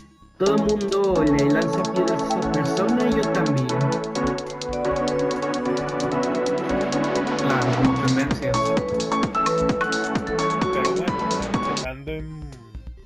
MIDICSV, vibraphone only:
0, 0, Header, 1, 2, 480
1, 0, Start_track
1, 0, Tempo, 461538
1, 480, Time_signature, 4, 2, 24, 8
1, 12321, End_track
2, 0, Start_track
2, 0, Title_t, "Vibraphone"
2, 0, Program_c, 0, 11
2, 4919, Note_on_c, 0, 74, 91
2, 5256, Note_off_c, 0, 74, 0
2, 5278, Note_on_c, 0, 71, 91
2, 5442, Note_off_c, 0, 71, 0
2, 6599, Note_on_c, 0, 71, 90
2, 6763, Note_off_c, 0, 71, 0
2, 6961, Note_on_c, 0, 74, 85
2, 7441, Note_off_c, 0, 74, 0
2, 8760, Note_on_c, 0, 73, 94
2, 9096, Note_off_c, 0, 73, 0
2, 9121, Note_on_c, 0, 71, 92
2, 9284, Note_off_c, 0, 71, 0
2, 9840, Note_on_c, 0, 71, 88
2, 9917, Note_off_c, 0, 71, 0
2, 9960, Note_on_c, 0, 71, 71
2, 10037, Note_off_c, 0, 71, 0
2, 10680, Note_on_c, 0, 69, 93
2, 10843, Note_off_c, 0, 69, 0
2, 11041, Note_on_c, 0, 66, 94
2, 11401, Note_off_c, 0, 66, 0
2, 12321, End_track
0, 0, End_of_file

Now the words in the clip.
Todo el mundo le lanza piedras a esa persona y yo también. Claro, como tendencias. Pero bueno, dejando en